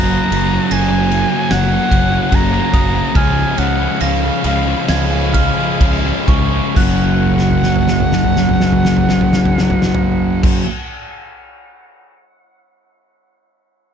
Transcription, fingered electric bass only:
0.00 0.18 F#1 loud
0.31 0.57 F#1 medium
0.71 1.23 F#1 loud
1.51 1.77 F#1 loud
1.91 2.18 F#1 medium
2.32 2.59 F#1 loud
2.73 3.01 F#1 medium
3.15 3.42 C#2 loud
3.58 3.86 C#2 loud
4.01 4.29 C#2 loud
4.44 4.73 C#2 medium
4.89 5.48 C#2 loud
5.80 6.11 C#2 loud
6.28 6.59 C#2 loud
6.76 10.59 F#1 loud

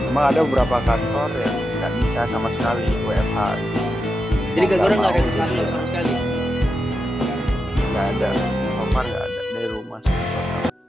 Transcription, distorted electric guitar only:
0.00 0.85 C3 medium
0.00 0.86 G3 medium
0.00 0.88 C4 medium
0.86 3.14 A2 medium
0.86 3.17 E3 medium
0.86 3.16 A3 medium
3.16 5.16 A2 medium
3.16 5.19 E3 medium
3.16 5.17 A3 medium
5.17 7.46 E2 medium
5.17 7.47 B2 medium
5.17 7.47 E3 medium
7.77 8.90 C3 medium
7.77 8.91 G3 medium
7.77 8.91 C4 medium
10.06 10.49 F3 medium
10.06 10.22 A3 medium
10.06 10.22 C4 medium
10.06 10.20 F4 medium
10.21 10.64 A3 medium
10.21 10.65 C4 medium
10.21 10.65 F4 medium
10.64 10.70 F3 medium
10.64 10.70 A3 medium
10.64 10.70 C4 medium
10.64 10.70 F4 medium

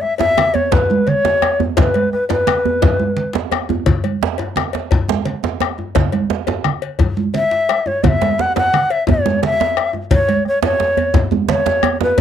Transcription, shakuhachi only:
0.01 0.18 E5 medium
0.18 0.56 E5 loud
0.55 0.74 C#5 medium
0.72 1.10 B4 medium
1.08 1.60 C#5 loud
1.78 2.10 B4 medium
1.78 1.83 C#5 medium
2.13 2.28 B4 medium
2.30 3.30 B4 medium
7.35 7.89 E5 loud
7.87 8.05 C#5 medium
8.04 8.09 F#5 medium
8.08 8.42 E5 loud
8.41 8.56 F#5 medium
8.57 8.92 F#5 medium
8.91 9.08 E5 loud
9.10 9.41 C#5 medium
9.45 9.92 E5 loud
10.12 10.44 C#5 loud
10.48 10.63 C#5 medium
10.64 11.20 C#5 medium
11.50 11.98 C#5 medium
12.03 12.18 B4 medium

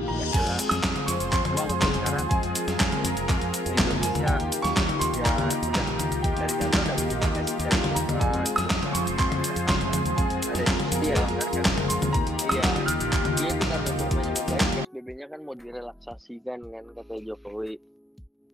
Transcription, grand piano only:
0.08 0.34 A#5 medium
0.33 0.71 G#5 loud
0.69 1.08 D#6 loud
1.06 1.12 C#6 loud
1.31 1.78 C6 loud
1.80 2.31 C6 medium
2.29 3.24 G#5 medium
4.02 4.07 G#5 medium
4.26 4.65 G5 medium
4.62 5.01 C#6 loud
4.99 5.26 C6 loud
5.24 5.71 A#5 loud
5.73 6.25 A#5 medium
6.22 7.18 G5 medium
7.95 8.21 A#5 medium
8.19 8.58 G#5 loud
8.56 8.95 D#6 loud
8.93 9.19 C#6 loud
9.18 9.64 C6 loud
9.67 10.13 C6 loud
10.16 11.11 G#5 medium
11.88 12.14 C6 medium
12.13 12.52 A#5 loud
12.49 12.88 D#6 loud
12.86 14.85 F6 loud

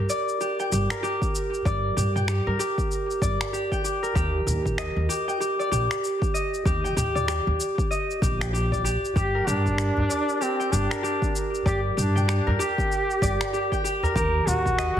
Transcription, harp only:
0.00 0.40 G4 medium
0.00 0.90 A#4 medium
0.09 1.65 D5 medium
0.41 0.72 G4 medium
0.59 2.15 G5 medium
0.72 1.02 G4 medium
0.91 2.46 A#4 medium
1.03 1.96 G4 loud
1.66 3.21 D5 medium
1.96 2.28 G4 medium
2.16 3.71 G5 medium
2.28 2.59 G4 medium
2.47 4.02 A#4 medium
2.59 3.52 G4 medium
3.22 4.84 D5 medium
3.53 3.84 G4 medium
3.72 5.27 G5 medium
3.84 4.15 G4 medium
4.03 6.15 A#4 medium
4.15 5.09 G4 medium
4.78 5.65 D#5 medium
5.09 5.40 G4 medium
5.28 6.83 G5 medium
5.40 5.71 G4 medium
5.59 6.40 D5 medium
5.71 6.65 G4 loud
6.34 7.21 D#5 medium
6.65 6.96 G4 medium
6.84 8.39 G5 medium
6.97 7.27 G4 medium
7.15 7.97 D5 medium
7.28 8.21 G4 medium
7.91 8.78 D#5 medium
8.22 8.53 G4 medium
8.41 9.96 G5 medium
8.53 8.84 G4 medium
8.72 10.09 D5 medium
8.84 9.16 G4 medium
9.16 9.47 G4 medium
9.35 10.90 A#4 medium
9.47 10.40 G4 medium
10.09 11.65 D5 medium
10.41 10.72 G4 medium
10.60 12.15 G5 medium
10.72 11.03 G4 medium
10.90 12.46 A#4 medium
11.03 11.96 G4 loud
11.66 13.22 D5 medium
11.97 12.28 G4 medium
12.15 13.71 G5 medium
12.28 12.59 G4 medium
12.47 14.03 A#4 medium
12.59 13.53 G4 medium
13.22 14.84 D5 medium
13.53 13.84 G4 medium
13.72 14.99 G5 medium
13.84 14.15 G4 medium
14.03 14.99 A#4 medium
14.15 14.99 G4 medium
14.78 14.99 D#5 medium

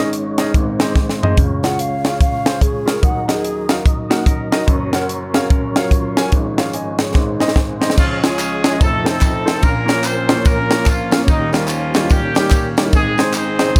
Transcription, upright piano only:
0.00 0.50 G#1 medium
0.00 0.50 G#2 medium
0.39 0.50 C#4 medium
0.39 0.51 D#4 medium
0.39 0.51 G#4 medium
0.39 0.51 D#5 medium
0.55 1.33 G#1 medium
0.55 1.33 G#2 medium
0.80 0.92 C4 medium
0.80 0.92 D#4 medium
0.80 0.92 G#4 medium
0.80 0.92 D#5 medium
1.23 1.34 C4 medium
1.23 1.34 D#4 medium
1.23 1.34 G#4 medium
1.23 1.34 D#5 medium
1.38 2.99 C#2 medium
1.38 2.99 C#3 medium
1.63 1.74 C#4 medium
1.63 1.75 F4 medium
1.63 1.75 G#4 medium
1.63 1.75 F5 medium
2.04 2.16 C#4 medium
2.04 2.16 F4 medium
2.04 2.16 G#4 medium
2.04 2.16 F5 medium
2.45 2.57 C#4 medium
2.45 2.57 F4 medium
2.45 2.57 G#4 medium
2.45 2.57 C5 medium
2.85 2.98 C#4 medium
2.85 2.98 F4 medium
2.85 2.98 G#4 medium
2.85 2.98 A#4 medium
3.02 4.64 D#2 medium
3.02 4.64 D#3 medium
3.28 3.40 D#4 medium
3.28 3.39 F#4 medium
3.28 3.40 A#4 medium
3.28 3.40 F#5 medium
3.69 3.81 D#4 medium
3.69 3.81 F#4 medium
3.69 3.81 A#4 medium
3.69 3.81 F5 medium
4.11 4.22 D#4 medium
4.11 4.22 F#4 medium
4.11 4.22 A#4 medium
4.11 4.22 F#5 medium
4.51 4.64 D#4 medium
4.51 4.64 F#4 medium
4.51 4.63 A#4 medium
4.51 4.64 D#5 medium
4.67 6.29 F#1 medium
4.67 6.29 F#2 medium
4.94 5.05 C#4 medium
4.94 5.05 F#4 medium
4.94 5.06 A#4 medium
4.94 5.05 F#5 medium
5.34 5.46 C#4 medium
5.34 5.46 F#4 medium
5.34 5.46 A#4 medium
5.34 5.46 F5 medium
5.76 5.88 C#4 medium
5.76 5.88 F#4 medium
5.76 5.88 A#4 medium
5.76 5.88 F5 medium
6.16 6.29 C#4 medium
6.16 6.29 F#4 medium
6.16 6.29 A#4 medium
6.16 6.29 G#5 medium
6.33 7.12 G#1 medium
6.33 7.12 G#2 medium
6.58 6.70 C#4 medium
6.58 6.70 F4 medium
6.58 6.70 G#4 medium
6.58 6.70 F5 medium
6.74 6.99 D#5 medium
6.74 6.99 G#5 medium
6.99 7.39 G#4 medium
6.99 7.39 C#5 medium
7.14 7.94 G#1 medium
7.14 7.94 G#2 medium
7.40 7.53 C4 medium
7.40 7.52 D#4 medium
7.40 7.53 G#4 medium
7.40 7.53 D#5 medium
7.80 7.93 C4 medium
7.80 7.93 D#4 medium
7.80 7.93 G#4 medium
7.80 7.93 D#5 medium
7.96 8.76 C#2 medium
7.96 8.75 C#3 medium
8.23 8.35 G#3 medium
8.23 8.35 C#4 medium
8.23 8.35 F4 medium
8.23 8.35 C#5 medium
8.64 8.70 G#3 medium
8.64 8.71 C#4 medium
8.64 8.70 F4 medium
8.64 8.70 G#4 medium
8.72 8.80 G#3 medium
8.72 8.80 C#4 medium
8.72 8.80 F4 medium
8.72 8.80 D#5 medium
8.80 9.59 F1 medium
8.80 9.59 F2 medium
9.05 9.17 A3 medium
9.05 9.17 D#4 medium
9.05 9.17 F4 medium
9.05 9.17 C5 medium
9.46 9.52 A3 medium
9.46 9.52 D#4 medium
9.46 9.52 F4 medium
9.46 9.52 C5 medium
9.53 9.62 A3 medium
9.53 9.62 D#4 medium
9.53 9.62 F4 medium
9.53 9.63 C5 medium
9.62 11.23 A#1 medium
9.62 11.23 A#2 medium
9.85 9.99 A#3 medium
9.85 9.99 C#4 medium
9.85 9.99 F4 medium
9.85 9.99 C#5 medium
10.29 10.35 A#3 medium
10.29 10.35 C#4 medium
10.29 10.35 F4 medium
10.29 10.35 C5 medium
10.36 10.51 A#3 medium
10.36 10.51 C#4 medium
10.36 10.51 F4 medium
10.36 10.51 C#5 medium
10.71 10.82 A#3 medium
10.71 10.82 C#4 medium
10.71 10.83 F4 medium
10.71 10.82 C#5 medium
11.11 11.17 A#3 medium
11.11 11.17 C#4 medium
11.11 11.17 F4 medium
11.11 11.18 A#4 medium
11.18 11.27 A#3 medium
11.18 11.27 C#4 medium
11.18 11.27 F4 medium
11.18 11.27 C#5 medium
11.26 12.88 D#2 medium
11.26 12.88 D#3 medium
11.52 11.65 G3 medium
11.52 11.64 C#4 medium
11.52 11.65 D#4 medium
11.52 11.65 A#4 medium
11.95 12.01 G3 medium
11.95 12.01 C#4 medium
11.95 12.01 D#4 medium
11.95 12.01 C#5 medium
12.03 12.17 G3 medium
12.03 12.17 C#4 medium
12.03 12.17 D#4 medium
12.03 12.17 F4 medium
12.36 12.48 G3 medium
12.36 12.48 C#4 medium
12.36 12.48 D#4 medium
12.36 12.48 G4 medium
12.78 12.83 G3 medium
12.78 12.83 C#4 medium
12.78 12.83 D#4 medium
12.78 12.83 G4 medium
12.84 12.93 G3 medium
12.84 12.93 C#4 medium
12.84 12.93 D#4 medium
12.84 12.93 A#4 medium
12.93 13.80 G#1 medium
12.93 13.80 G#2 medium
13.19 13.30 G#3 medium
13.19 13.31 C4 medium
13.19 13.31 D#4 medium
13.19 13.31 C5 medium
13.60 13.66 G#3 medium
13.60 13.66 C4 medium
13.60 13.66 D#4 medium
13.60 13.66 C5 medium
13.67 13.80 G#3 medium
13.67 13.80 C4 medium
13.67 13.80 D#4 medium
13.67 13.80 C5 medium

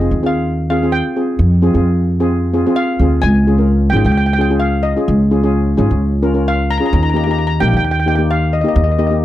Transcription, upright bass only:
0.11 1.00 D#2 medium
1.39 1.71 F2 loud
1.75 2.62 F2 medium
2.99 3.21 D2 medium
3.23 3.88 C#2 loud
3.93 4.04 G#1 medium
4.04 4.93 C#2 medium
5.08 5.73 C#2 loud
5.78 5.89 G#1 medium
5.91 6.78 C#2 medium
6.93 7.58 D#2 loud
7.62 7.72 A#1 medium
7.73 8.61 D#2 medium
8.76 9.25 D#2 loud

